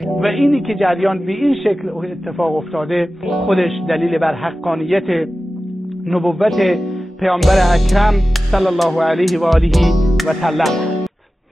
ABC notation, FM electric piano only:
X:1
M:4/4
L:1/8
Q:"Swing 16ths" 1/4=65
K:Em
V:1 name="FM electric piano"
[E,G,B,DF]6- [E,G,B,DF] [F,A,B,DF]- | [F,A,B,DF]6 [F,A,B,DF] z | [E,G,B,DF]3 z2 [E,G,B,DEF]2 [F,A,B,DF] |]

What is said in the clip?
و اینی که جریان به این شکل اتفاق افتاده خودش دلیل بر حقانیت نبوت پیامبر اکرم صلی الله علیه و آله و سلم هست.